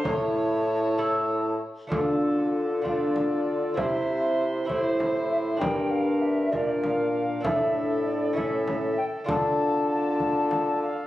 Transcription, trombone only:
\new Staff \with { instrumentName = "Trombone" } { \time 6/8 \key d \minor \tempo 4. = 65 e'2~ e'8 r8 | f'4. f'4. | e'4. e'4. | d'4. d'4. |
d'4. cis'4 r8 | f'2. | }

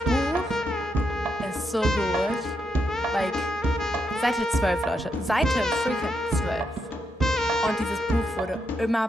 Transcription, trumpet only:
\new Staff \with { instrumentName = "Trumpet" } { \time 12/8 \key aes \major \tempo 4. = 134 aes'4 bes'8 bes'8 aes'4 aes'2~ aes'8 r8 | c''8 bes'4 aes'8 aes'8 aes'4 bes'4 aes'8 aes'4 | bes'8 aes'4 bes'2. r4. | c''8 bes'4 aes'8 bes'4 aes'4 r2 |
c''8 bes'4 aes'8 bes'4 aes'4 r2 | }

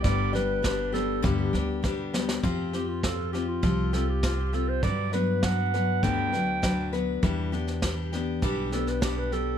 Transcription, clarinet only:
\new Staff \with { instrumentName = "Clarinet" } { \time 4/4 \key g \major \tempo 4 = 100 d''8 b'4 a'8 g'4 r4 | r8 g'16 f'16 a'8 g'16 f'8. a'16 g'8. a'16 c''16 | d''8 b'8 fis''4 g''4. r8 | r2 g'8 a'16 b'16 g'16 b'16 a'8 | }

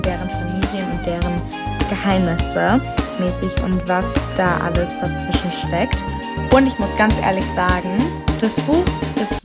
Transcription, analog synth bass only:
\new Staff \with { instrumentName = "Analog synth bass" } { \clef bass \time 4/4 \key ees \mixolydian \tempo 4 = 102 aes,,8 aes,,8 r8 g,,8 r16 aes,,16 r16 aes,,16 bes,,8 bes,,8~ | bes,,8 bes,,8 r8 bes,,8 r16 aes,,16 r16 bes,,16 bes,,8 ees,8~ | ees,8 ees,8 r8 ees,8 r16 des,16 r16 ees,16 ees,8 d,8 | ees,8 ees,8 r8 ees,8 ees16 r16 ees16 ees,16 ees16 ees,16 r16 g,,16 | }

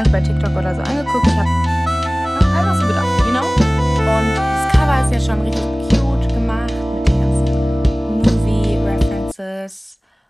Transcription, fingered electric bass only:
\new Staff \with { instrumentName = "Fingered electric bass" } { \clef bass \time 12/8 \key d \dorian \tempo 4. = 51 d,4. e,4. fis,4. d,4. | c,4. bes,,4. c,4. a,,4. | }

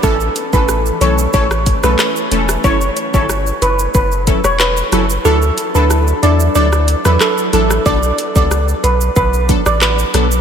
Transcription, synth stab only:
\new Staff \with { instrumentName = "Synth stab" } { \time 4/4 \key b \minor \tempo 4 = 92 <e a cis' a'>16 r8 <e a cis' a'>8. <e a cis' a'>8 <e a cis' a'>16 r8 <e a cis' a'>8. <e a cis' a'>8 | <fis cis' e' a'>16 r8 <fis cis' e' a'>16 r4. <fis cis' e' a'>16 r8. <fis cis' e' a'>16 r16 | <fis d' e' a'>16 r8 <fis d' e' a'>8. <fis d' e' a'>8 <fis d' e' a'>16 r8 <fis d' e' a'>8. <fis d' e' a'>8 | <fis b d' a'>16 r8 <fis b d' a'>16 r4. <fis b d' a'>16 r8. <fis b d' a'>16 r16 | }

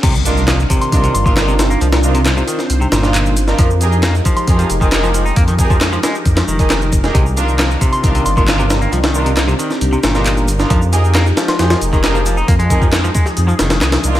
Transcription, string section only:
\new Staff \with { instrumentName = "String section" } { \time 4/4 \key c \minor \tempo 4 = 135 r8 <d' ees' f' bes'>16 r4 r16 <d' ees' f' bes'>16 r8 <d' ees' f' bes'>16 <d' ees' f' bes'>16 r8. | r8 <d' ees' f' bes'>16 r2 <d' ees' f' bes'>16 r8. <d' ees' f' bes'>16 | r8 <ees' g' aes' bes'>16 r4 r16 <ees' g' aes' bes'>16 r8 <ees' g' aes' bes'>16 <ees' g' aes' bes'>16 r8. | r8 <ees' g' aes' bes'>16 r2 <ees' g' aes' bes'>16 r8. <ees' g' aes' bes'>16 |
r8 <d' ees' f' bes'>16 r4 r16 <d' ees' f' bes'>16 r8 <d' ees' f' bes'>16 <d' ees' f' bes'>16 r8. | r8 <d' ees' f' bes'>16 r2 <d' ees' f' bes'>16 r8. <d' ees' f' bes'>16 | r8 <ees' g' aes' bes'>16 r4 r16 <ees' g' aes' bes'>16 r8 <ees' g' aes' bes'>16 <ees' g' aes' bes'>16 r8. | r8 <ees' g' aes' bes'>16 r2 r8. <d' ees' f' bes'>8 | }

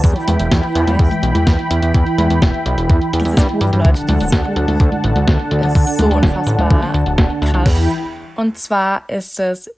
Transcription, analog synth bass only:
\new Staff \with { instrumentName = "Analog synth bass" } { \clef bass \time 4/4 \key d \mixolydian \tempo 4 = 126 e,16 r16 e,16 e,,16 e,16 r16 e,16 e,16 e,16 r16 b,,16 e,16 e,16 r16 e,16 e,16 | e,16 r16 e,16 e,16 e,,16 r16 b,,16 e,,16 e,16 r16 e,16 e,16 g,16 r16 g,16 g,16 | d,16 r16 d,16 d,,16 d,16 r16 d,16 d,16 d,16 r16 a,,16 d,16 d,16 r16 d,16 d,16 | d,16 r16 d,16 d,16 d,,16 r16 a,,16 d,,16 d,16 r16 d,16 d,,16 d,,16 r16 d,16 c,16 |
e,8 r2. r8 | }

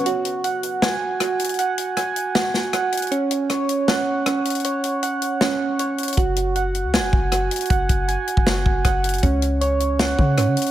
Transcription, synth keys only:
\new Staff \with { instrumentName = "Synth keys" } { \time 4/4 \key cis \phrygian \tempo 4 = 157 fis'4 fis''4 gis''4 fis'4 | fis''4 gis''4 fis'4 fis''4 | cis'4 cis''4 fis''4 cis'4 | cis''4 fis''4 cis'4 cis''4 |
fis'4 fis''4 gis''4 fis'4 | fis''4 gis''4 fis'4 fis''4 | cis'4 cis''4 fis''4 cis'4 | }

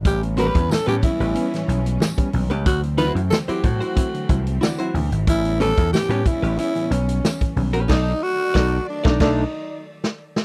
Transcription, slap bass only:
\new Staff \with { instrumentName = "Slap bass" } { \clef bass \time 4/4 \key a \major \tempo 4 = 92 a,,8. e,16 r16 a,16 r16 a,,16 r8 b,,8 r8 b,,16 cis,16 | d,8. fis,16 r8 a,16 r8. c,8 r8 d,16 gis,,16 | a,,8. e,16 r16 a,16 r16 a,,16 r8 b,,8 r8 b,,16 ais,,16 | b,,8 r8 b,,8 r16 b,,16 b,,8 r4. | }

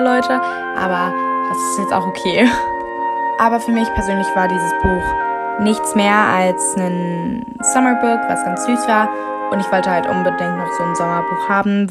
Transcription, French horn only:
\new Staff \with { instrumentName = "French horn" } { \time 4/4 \key ees \mixolydian \tempo 4 = 62 c'4 c'4 des'2 | des'2 des'4. r8 | c'4 c'4 c'4 des'4 | }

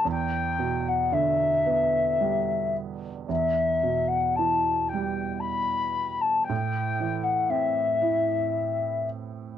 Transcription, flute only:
\new Staff \with { instrumentName = "Flute" } { \time 3/4 \key e \minor \tempo 4 = 57 g''8. fis''16 e''4. r8 | e''8. fis''16 a''8 g''8 b''8. a''16 | g''8. fis''16 e''4. r8 | }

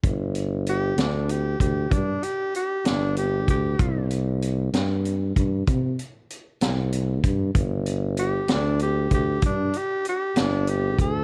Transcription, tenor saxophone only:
\new Staff \with { instrumentName = "Tenor saxophone" } { \time 12/8 \key c \major \tempo 4. = 64 r4 g'8 d'8 g'8 g'8 d'8 g'8 g'8 d'8 g'8 g'8~ | g'8 r1 r4. | r4 g'8 d'8 g'8 g'8 d'8 g'8 g'8 d'8 g'8 a'8 | }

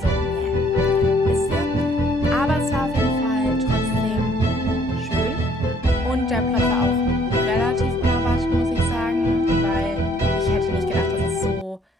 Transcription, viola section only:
\new Staff \with { instrumentName = "Viola section" } { \time 12/8 \key e \minor \tempo 4. = 83 b'8 r8 b'8 b'8 b'8 b'8 b'8 b'8 b'8 b'8 b'8 b'8 | a'8 r8 a'8 a'8 a'8 a'8 a'8 a'8 a'8 a'8 a'8 a'8 | b'8 r8 b'8 b'8 b'8 b'8 b'8 b'8 b'8 b'8 b'8 b'8 | b'8 r8 b'8 b'8 b'8 b'8 b'8 b'8 b'8 b'8 b'8 b'8 | }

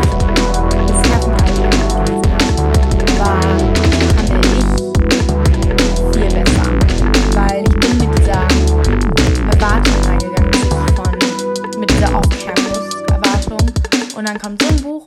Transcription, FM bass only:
\new Staff \with { instrumentName = "FM bass" } { \clef bass \time 4/4 \key e \minor \tempo 4 = 177 r1 | r1 | r1 | r8 g,,4. r8 e,,8 r4 |
r2. b,,4 | r8 g,,4. r8 e,,8 r4 | r2 g,,4 b,,4 | r8 g,,4. r8 e,,8 r4 |
r2. b,,4 | r1 | r1 | }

